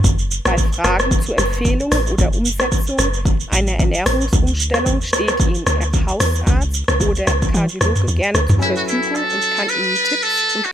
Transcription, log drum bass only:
X:1
M:4/4
L:1/16
Q:"Swing 16ths" 1/4=112
K:F#m
V:1 name="Log drum bass" clef=bass
F,,,3 A,,,3 F,,,4 F,,,4 A,,,2 | F,,,3 A,,,3 F,,,4 A,,,4 A,,,2 | D,,3 E,,3 D,,4 D,,4 E,,2 | C,,3 C,,3 C,,2 E, z E,, z E,, z D,, E,, |
z16 |]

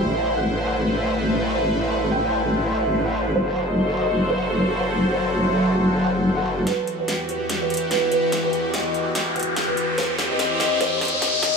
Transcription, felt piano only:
X:1
M:4/4
L:1/16
Q:"Swing 16ths" 1/4=145
K:Em
V:1 name="Felt piano"
e2 z f2 z f2 z e2 z e2 e2 | z e2 z g2 z4 e2 z f2 z | c2 z ^d2 z d2 z c2 z c2 c2 | z c2 z e2 z4 f2 z f2 z |
B2 z B2 z B2 z B2 z B2 B2 | z B2 z ^d2 z4 B2 z B2 z | c2 z ^d2 z d2 c2 z d2 z d2 |]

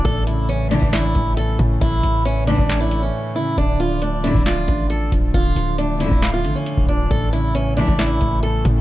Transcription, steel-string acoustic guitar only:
X:1
M:4/4
L:1/16
Q:1/4=136
K:Dm
V:1 name="Steel-string acoustic guitar"
A2 E2 ^C2 D2 E4 A2 z2 | E4 ^C2 D3 E2 C3 E2 | D2 F2 D2 E2 F4 A2 z2 | F4 D2 E3 F2 ^C3 D2 |
A2 E2 ^C2 D2 E4 A2 z2 |]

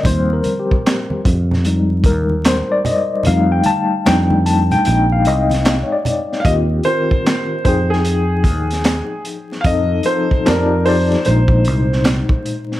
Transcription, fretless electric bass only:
X:1
M:4/4
L:1/16
Q:"Swing 16ths" 1/4=75
K:Fdor
V:1 name="Fretless electric bass" clef=bass
E,,2 z4 F,,4 E,,3 z3 | F,,2 z2 F,,4 B,,,2 C,,3 z3 | E,,2 z4 F,,4 E,,3 z3 | F,,2 z2 F,,4 B,,,2 C,,3 z3 |]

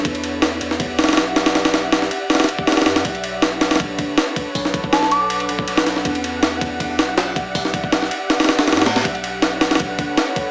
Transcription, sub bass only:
X:1
M:4/4
L:1/8
Q:1/4=160
K:Edor
V:1 name="Sub bass" clef=bass
E,,3 E,,2 B,,,3- | B,,,3 z E,,,3 F,, | B,,,4- B,,, F,,, z2 | B,,,4- B,,, B,,,3 |
E,,3 E,,2 B,,,3- | B,,,3 z E,,,2 A,,2 | B,,,4- B,,, F,,, z2 |]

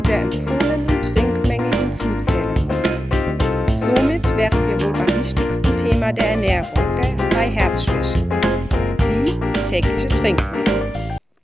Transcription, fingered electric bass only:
X:1
M:4/4
L:1/16
Q:1/4=107
K:Fdor
V:1 name="Fingered electric bass" clef=bass
B,,,2 D,,2 C,,3 B,,, F,,2 B,,2 G,,,2 A,,,2 | =A,,,2 D,,2 C,,3 D,, C,,2 =A,,2 _A,,,2 =A,,,2 | B,,,2 D,,2 C,,3 B,,, F,,2 B,,2 B,,,2 =E,,, z | F,,,2 C,,2 A,,,3 B,,, C,,2 F,,2 F,,,2 _G,,,2 |
G,,,2 B,,,2 A,,,3 G,,, D,,2 G,,2 A,,,2 =A,,,2 |]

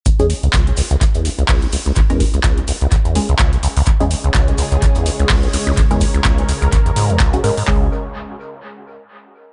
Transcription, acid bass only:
X:1
M:4/4
L:1/16
Q:"Swing 16ths" 1/4=126
K:C#dor
V:1 name="Acid bass" clef=bass
C,, E,, C,, C,, C,, B,,, C,, C,, C,, E,, C,, C,, C,, B,,, C,, C,, | C,, E,, C,, C,, C,, B,,, C,, C,, C,, E,, C,, C,, C,, B,,, C,, C,, | C,, E,, C,, C,, C,, B,,, C,, C,, C,, E,, C,, C,, C,, B,,, C,, C,, | C,, E,, C,, C,, C,, B,,, C,, C,, C,, E,, G,, E,, C,, B,,, G,, G,, |
C,,2 z12 z2 |]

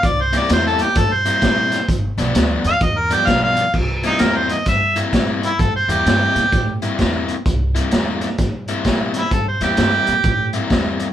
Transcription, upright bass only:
X:1
M:4/4
L:1/8
Q:"Swing" 1/4=129
K:Cmix
V:1 name="Upright bass" clef=bass
C,,2 E,,2 G,,2 B,,2 | G,,, =B,,, D,, F,, E,,2 B,,,2 | C,,2 E,,2 G,,2 B,,2 | G,, E,, G,, B,, A,,2 E,,2 |
C,,2 E,,2 G,,2 B,,2 | G,, E,, G,, B,, A,,2 E,,2 |]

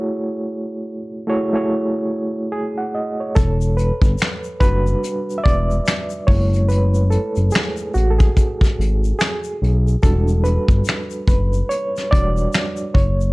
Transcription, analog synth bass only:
X:1
M:4/4
L:1/16
Q:"Swing 16ths" 1/4=72
K:F#phr
V:1 name="Analog synth bass" clef=bass
z16 | E,,,3 G,,, z2 F,,,2 z2 E,,,2 z2 F,,,2- | F,,,3 F,,, z2 A,,,2 z2 ^G,,,2 z2 B,,,2 | E,,,3 G,,, z2 F,,,2 z2 E,,,2 z2 F,,,2 |]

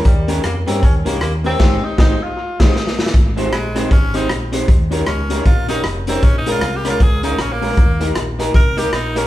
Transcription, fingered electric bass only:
X:1
M:4/4
L:1/8
Q:"Swing" 1/4=156
K:Ab
V:1 name="Fingered electric bass" clef=bass
E,,2 F,, G,, E,, C,, E,,2 | A,,, z A,,, z2 A,,, z2 | A,,,2 B,,,2 A,,,2 B,,,2 | E,,2 D,,2 B,,,2 F,,,2 |
B,,,2 C,,2 D,,2 B,,,2 | E,,2 B,,,2 C,,2 B,,,2 |]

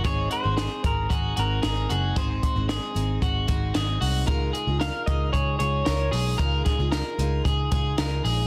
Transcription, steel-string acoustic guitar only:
X:1
M:4/4
L:1/16
Q:1/4=113
K:Abdor
V:1 name="Steel-string acoustic guitar"
[A,,E,A,=CEA]3 [A,CEA]3 [A,CEA]4 [A,CEA]2 [A,CEA]4 | [A,,E,A,=CEA]3 [A,CEA]3 [A,CEA]4 [A,CEA]2 [A,CEA]4 | [D,A,EFA]3 [EFA]3 [A,EFA]4 [A,EFA]2 [A,EFA]4 | [D,A,EFA]3 [EFA]3 [A,EFA]4 [A,EFA]2 [A,EFA]4 |]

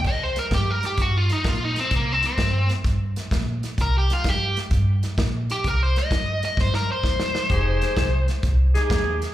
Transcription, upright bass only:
X:1
M:4/4
L:1/8
Q:"Swing" 1/4=129
K:Cm
V:1 name="Upright bass" clef=bass
C,,2 G,,2 G,,2 B,,2 | C,,2 G,,2 G,,2 B,,2 | C,,2 G,,2 G,,2 B,,2 | C,,2 G,,2 G,,2 =E,,2 |
F,,,2 C,,2 C,,2 E,,2 |]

